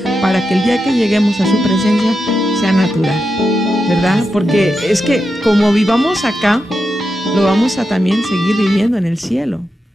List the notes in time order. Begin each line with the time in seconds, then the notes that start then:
0.04 G3 C4 E4 B4
0.90 D4
1.44 G3 B3 C4 E4 B4
2.00 E4
2.27 G3 A#3 D4 E4 A#4
2.83 D4
3.04 C4
3.11 C#4
3.38 G3 A#3 C#4 E4 A4
3.65 G3 A#3 C#4 E4 G#4
3.73 A4
4.48 F3 C4 D4 E4 A4 D5
4.77 C5
5.03 F3 C4 D4 E4 A4
5.27 A#4
5.42 A#4
5.60 A4
5.88 G4
6.17 F4
6.45 G4
6.70 F#3 C4 D4 D#4 F#4 A4
7.01 E4
7.25 F#3 C4 D4 D#4 A4
7.47 D#4
7.66 D4
8.11 F#4
8.25 G4
8.66 A4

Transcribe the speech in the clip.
para que el día que lleguemos a su presencia sea natural, ¿verdad? Porque es. que como vivamos acá, lo vamos a también seguir viviendo en el cielo.